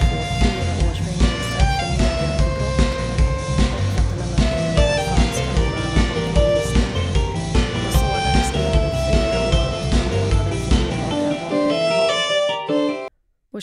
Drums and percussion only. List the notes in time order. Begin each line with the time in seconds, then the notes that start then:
0.01 kick, closed hi-hat
0.21 open hi-hat
0.41 kick, snare, closed hi-hat
0.61 open hi-hat
0.80 kick, closed hi-hat
1.01 open hi-hat
1.20 kick, snare, closed hi-hat
1.40 open hi-hat
1.59 kick, closed hi-hat
1.80 open hi-hat
1.99 kick, snare, closed hi-hat
2.18 open hi-hat
2.38 kick, closed hi-hat
2.59 open hi-hat
2.79 kick, snare, closed hi-hat
2.98 open hi-hat
3.18 kick, closed hi-hat
3.38 open hi-hat
3.58 kick, snare, closed hi-hat
3.78 open hi-hat
3.98 kick, closed hi-hat
4.18 open hi-hat
4.38 kick, snare, closed hi-hat
4.58 open hi-hat
4.77 kick, closed hi-hat
4.97 open hi-hat
5.17 kick, snare, closed hi-hat
5.37 open hi-hat
5.57 kick, closed hi-hat
5.77 open hi-hat
5.96 kick, snare, closed hi-hat
6.15 open hi-hat
6.35 kick, closed hi-hat
6.55 open hi-hat
6.75 kick, snare, closed hi-hat
6.95 open hi-hat
7.15 kick, closed hi-hat
7.35 open hi-hat
7.55 kick, snare, closed hi-hat
7.74 open hi-hat
7.94 kick, closed hi-hat
8.14 open hi-hat
8.34 kick, snare, closed hi-hat
8.54 open hi-hat
8.73 kick, closed hi-hat
8.94 open hi-hat
9.13 kick, snare, closed hi-hat
9.32 open hi-hat
9.52 kick, closed hi-hat
9.72 open hi-hat
9.92 kick, snare, closed hi-hat
10.11 open hi-hat
10.31 kick, closed hi-hat
10.51 open hi-hat
10.71 kick, snare, closed hi-hat
10.90 open hi-hat